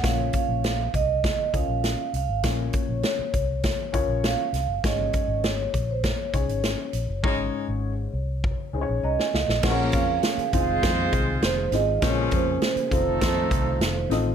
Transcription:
<<
  \new Staff \with { instrumentName = "Vibraphone" } { \time 4/4 \key bes \minor \tempo 4 = 100 f''8 f''4 ees''4 f''4 f''8 | des''4 des''2 f''4 | ees''4 des''8. c''16 des''2~ | des''2. ees''4 |
ges''8 f''4 f''4 r8 c''8 ees''8 | des''8 c''2. r8 | }
  \new Staff \with { instrumentName = "Upright piano" } { \time 4/4 \key bes \minor <des' f' bes' des''>4 r4. <des' f' bes' ees''>4 r8 | <des' f' bes' des''>4 r4. <des' f' bes' des''>4 r8 | <des' ees' aes' des''>4 r4. <des' ees' aes' des''>4 r8 | <des' ees' aes' des''>4 r4. <des' ees' aes' c'' des''>4 r8 |
<f des' aes' bes' c'' des''>4 r8 <c' ees' f' aes' c''>4. r8 <c' ees' f' aes' c''>8 | <bes c' des' f' aes' bes'>4 r8 <c' ees' f' a' c''>4. r8 <c' ees' f' a' ees''>8 | }
  \new Staff \with { instrumentName = "Upright piano" } { \clef bass \time 4/4 \key bes \minor bes,4. r2 r8 | bes,4. r2 r8 | aes,4. r2 r8 | aes,4. r4. bes''16 aes''16 f''8 |
bes,4. r2 r8 | bes,4. r2 r8 | }
  \new Staff \with { instrumentName = "Horn section" } { \time 4/4 \key bes \minor r1 | r1 | r1 | <aes des' ees' des''>8. r2. r16 |
<f bes des' bes'>4 r8 <aes c' f' c''>2 r8 | <f aes des' aes'>4 r8 <f a ees' a'>2 r8 | }
  \new Staff \with { instrumentName = "Tonewheel organ" } { \time 4/4 \key bes \minor r1 | r1 | r1 | r1 |
<des bes aes'>4. <ees aes f'>2~ <ees aes f'>8 | <des bes aes'>4. <ees a f'>2~ <ees a f'>8 | }
  \new Staff \with { instrumentName = "Fingered electric bass" } { \clef bass \time 4/4 \key bes \minor bes,,8 r16 bes,,8. c,8. r16 des,16 bes,,8 r16 c,16 aes,,16 | bes,,8 r16 bes,,16 r8 c,8. r16 des,16 bes,,8 r16 c,16 ges,,16 | aes,,8 r16 aes,,8. bes,,8. r16 c,16 aes,,8 r16 bes,,16 ges,,16 | aes,,8 r16 aes,,8. c,8. r16 des,16 bes,,16 c,16 r16 des,16 bes,,16 |
bes,,8 f,8 r8 f,,8 f,8 c,8 f,,8 aes,,8 | bes,,8 f,8 r8 f,,8 f,8 c,8 f,,8 a,,8 | }
  \new DrumStaff \with { instrumentName = "Drums" } \drummode { \time 4/4 <hh bd sn>8 <hh bd>8 <hh sn>8 <hh bd>8 <hh bd sn>8 <hh bd>8 <hh sn>8 hh8 | <hh bd sn>8 <hh bd>8 <hh sn>8 <hh bd>8 <hh bd sn>8 <hh bd>8 <hh sn>8 <hh sn>8 | <hh bd sn>8 <hh bd>8 <hh sn>8 <hh bd>8 <hh bd sn>8 <hh bd>16 hh16 <hh sn>8 hh8 | bd4 r4 bd4 r16 sn16 sn16 sn16 |
<cymc bd sn>8 <hh bd>8 <hh sn>16 hh16 <hh bd>8 <hh bd sn>8 <hh bd>8 <hh sn>8 <hh sn>8 | <hh bd sn>8 <hh bd>8 <hh sn>16 hh16 <hh bd>8 <hh bd sn>8 <hh bd>8 <hh sn>8 <hh sn>8 | }
>>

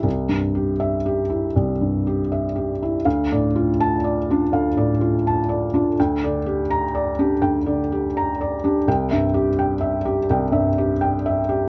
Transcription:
<<
  \new Staff \with { instrumentName = "Felt piano" } { \time 4/4 \key d \minor \tempo 4 = 82 << { r4 e''8 r2 r8 | r4 a''8 r2 r8 | r4 bes''8 r2 r8 | g''8 r2. r8 | } \\ { r1 | \tuplet 3/2 { f''8 d''8 f'8~ f'8 d''8 f'8 f''8 d''8 f'8 a''8 d''8 f'8 } | \tuplet 3/2 { g''8 d''8 g'8~ g'8 d''8 g'8 g''8 d''8 g'8 bes''8 d''8 g'8 } | \tuplet 3/2 { r8 e''8 g'8 g''8 e''8 g'8 g''8 e''8 g'8 g''8 e''8 g'8 } | } >> }
  \new Staff \with { instrumentName = "Felt piano" } { \clef bass \time 4/4 \key d \minor \tuplet 3/2 { c,8 g,8 g'8~ g'8 g'8 e'8 c,8 g,8 g'8 e''8 g'8 e'8 } | \tuplet 3/2 { d,8 a,4 r4 d'8 d,8 a,4 r4 d'8 } | \tuplet 3/2 { d,8 d4 r4 d'8 d,8 d4 r4 d'8 } | \tuplet 3/2 { c,8 g,4 } r4 \tuplet 3/2 { c,8 g,4 } r4 | }
>>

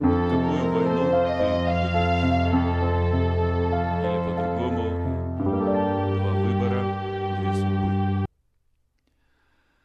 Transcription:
<<
  \new Staff \with { instrumentName = "Violin section" } { \time 3/4 \key g \minor \tempo 4 = 63 a'8 bes'8 c''8 ees''8 f''4 | a'2~ a'8 r8 | g'2. | }
  \new Staff \with { instrumentName = "Grand piano" } { \time 3/4 \key g \minor \tuplet 3/2 { f,8 c8 c'8 a'8 f''8 c''8 f''8 a'8 c8 } | \tuplet 3/2 { f,8 c'8 c8 a'8 f''8 c''8 f''8 a'8 c8 } | <g, g bes a' d'' a''>2. | }
  \new Staff \with { instrumentName = "Cello section" } { \clef bass \time 3/4 \key g \minor f,2.~ | f,2~ f,8. r16 | g,2. | }
>>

